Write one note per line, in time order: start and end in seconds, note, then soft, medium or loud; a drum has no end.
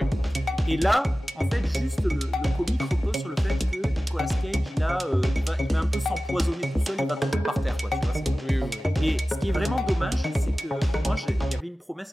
0.01 0.09 G#1 medium
0.01 0.06 C#3 loud
0.12 0.21 C#2 loud
0.12 kick loud
0.12 ride medium
0.24 0.78 C#2 medium
0.24 snare medium
0.35 0.40 C#3 medium
0.35 closed hi-hat medium
0.35 ride medium
0.35 claves soft
0.47 cowbell medium
0.47 claves medium
0.58 kick loud
0.58 snare loud
0.58 ride medium
0.71 0.75 C#3 medium
0.71 claves soft
0.82 0.91 C#2 medium
0.82 closed hi-hat medium
0.82 ride medium
0.94 snare soft
1.05 1.10 C#3 medium
1.05 kick loud
1.05 ride medium
1.05 claves soft
1.28 closed hi-hat loud
1.28 ride medium
1.28 claves medium
1.40 1.49 F#2 medium
1.40 1.45 C#3 medium
1.40 claves soft
1.51 kick loud
1.51 snare loud
1.51 ride medium
1.64 1.94 C#2 loud
1.64 snare soft
1.75 1.80 C#3 medium
1.75 closed hi-hat medium
1.75 ride medium
1.75 claves soft
1.98 2.07 C#2 loud
1.98 kick loud
1.98 ride medium
2.10 2.64 C#2 medium
2.10 2.15 C#3 medium
2.10 ride soft
2.10 claves medium
2.21 closed hi-hat medium
2.21 ride medium
2.33 cowbell medium
2.44 2.50 C#3 medium
2.44 kick loud
2.44 snare loud
2.44 ride medium
2.44 claves soft
2.68 2.77 C#2 medium
2.68 closed hi-hat medium
2.68 ride medium
2.80 2.85 C#3 medium
2.80 snare medium
2.80 claves soft
2.91 kick loud
2.91 ride medium
2.91 claves medium
3.03 3.12 C#2 loud
3.14 3.19 C#3 medium
3.14 closed hi-hat medium
3.14 ride medium
3.14 claves soft
3.37 kick loud
3.37 snare loud
3.37 open hi-hat medium
3.50 3.58 B1 medium
3.50 3.54 C#3 medium
3.50 snare medium
3.50 claves soft
3.61 3.70 B1 loud
3.61 closed hi-hat medium
3.61 ride medium
3.73 claves medium
3.84 3.93 C#2 loud
3.84 3.89 C#3 medium
3.84 kick loud
3.84 ride medium
3.84 claves soft
3.96 4.50 C#2 medium
3.96 snare medium
4.07 closed hi-hat medium
4.07 ride medium
4.19 4.24 C#3 medium
4.19 cowbell medium
4.19 claves soft
4.30 kick loud
4.30 snare loud
4.30 ride medium
4.53 4.63 C#2 medium
4.53 4.59 C#3 medium
4.53 closed hi-hat medium
4.53 ride medium
4.53 claves medium
4.66 snare soft
4.77 kick loud
4.77 ride medium
4.89 4.94 C#3 medium
4.89 claves soft
5.00 closed hi-hat medium
5.00 ride medium
5.12 5.21 F#2 medium
5.23 5.29 C#3 medium
5.23 kick loud
5.23 snare loud
5.23 ride medium
5.23 claves soft
5.36 5.66 C#2 loud
5.36 snare soft
5.36 claves medium
5.47 closed hi-hat medium
5.47 ride medium
5.59 5.64 C#3 medium
5.59 claves soft
5.70 5.79 C#2 loud
5.70 ride medium
5.82 6.36 C#2 medium
5.82 ride soft
5.93 5.98 C#3 medium
5.93 closed hi-hat medium
5.93 ride medium
5.93 claves soft
6.06 cowbell medium
6.16 ride medium
6.16 claves medium
6.29 6.33 C#3 medium
6.29 claves soft
6.40 6.49 C#2 medium
6.40 snare medium
6.40 closed hi-hat medium
6.40 ride medium
6.52 snare soft
6.63 6.68 C#3 medium
6.63 ride medium
6.63 claves soft
6.75 6.84 C#2 loud
6.86 snare loud
6.86 closed hi-hat medium
6.86 ride medium
6.98 7.03 C#3 loud
6.98 claves medium
7.09 ride medium
7.22 7.25 C#3 loud
7.22 cross-stick soft
7.22 snare loud
7.22 ride medium
7.33 7.42 E2 medium
7.33 7.36 G#3 medium
7.33 cross-stick medium
7.33 closed hi-hat medium
7.33 claves soft
7.45 cross-stick medium
7.56 7.66 C#2 loud
7.56 7.61 C#3 medium
7.56 kick loud
7.56 ride medium
7.68 8.22 C#2 medium
7.68 snare medium
7.79 closed hi-hat medium
7.79 ride medium
7.79 claves soft
7.92 7.96 C#3 medium
7.92 cowbell medium
7.92 claves medium
8.03 kick loud
8.03 snare loud
8.03 ride medium
8.15 8.18 D#3 medium
8.15 claves soft
8.26 8.35 C#2 medium
8.26 8.31 C#3 medium
8.26 closed hi-hat medium
8.26 ride medium
8.38 snare soft
8.49 kick loud
8.49 ride medium
8.49 claves soft
8.62 8.66 C#3 medium
8.72 closed hi-hat medium
8.72 ride medium
8.72 claves medium
8.85 8.93 F#2 medium
8.85 8.88 D#3 medium
8.85 claves soft
8.96 9.01 C#3 medium
8.96 kick loud
8.96 snare loud
8.96 ride medium
9.08 9.38 C#2 loud
9.08 snare soft
9.19 closed hi-hat medium
9.19 ride medium
9.19 claves soft
9.31 9.36 C#3 medium
9.31 cross-stick medium
9.42 9.52 C#2 loud
9.42 kick loud
9.42 ride medium
9.54 10.08 C#2 medium
9.54 9.57 D#3 medium
9.54 ride soft
9.54 claves medium
9.65 9.71 C#3 medium
9.65 closed hi-hat medium
9.65 ride medium
9.78 cowbell medium
9.89 kick loud
9.89 snare loud
9.89 ride medium
9.89 claves soft
10.01 10.06 C#3 medium
10.12 10.21 C#2 medium
10.12 closed hi-hat medium
10.12 ride medium
10.24 10.27 D#3 medium
10.24 snare medium
10.24 claves soft
10.35 10.40 C#3 medium
10.35 kick loud
10.35 ride medium
10.35 claves medium
10.48 10.56 C#2 loud
10.58 closed hi-hat loud
10.58 ride medium
10.58 claves soft
10.71 10.75 C#3 medium
10.82 kick loud
10.82 snare loud
10.82 open hi-hat medium
10.94 11.02 B1 medium
10.94 10.97 D#3 medium
10.94 cross-stick medium
10.94 snare medium
10.94 claves soft
11.05 11.14 B1 loud
11.05 11.10 C#3 medium
11.05 closed hi-hat medium
11.05 ride medium
11.17 claves medium
11.28 11.38 C#2 loud
11.28 kick loud
11.28 ride medium
11.28 claves soft
11.40 11.61 C#2 medium
11.40 11.45 C#3 medium
11.40 snare medium
11.51 closed hi-hat medium
11.51 ride medium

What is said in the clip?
oui. Et là, en fait, juste le, le comique repose sur le fait que Nicolas Cage, il a, euh, il va, il va un peu s'empoisonner tout seul, il va tomber par terre, quoi. Tu vois, c'est tout. Oui, oui, oui. Et ce qui est vraiment dommage, c'est que moi, j'ai- il y avait une promesse